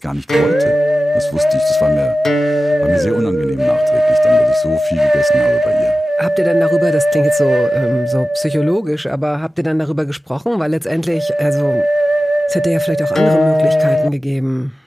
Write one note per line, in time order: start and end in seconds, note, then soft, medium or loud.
0.29 2.24 D3 soft
0.29 0.65 A#4 medium
0.65 1.29 D5 medium
1.35 2.29 D#5 medium
2.25 4.94 D3 soft
2.25 3.16 D5 medium
3.16 3.56 A#4 medium
3.57 3.68 D5 medium
3.68 4.94 D#5 medium
4.96 5.08 D#5 medium
5.08 5.64 D5 medium
5.63 6.09 D#5 medium
6.07 8.74 D5 medium
11.12 13.19 D5 medium
13.15 14.08 D#3 soft
13.15 14.08 D#5 medium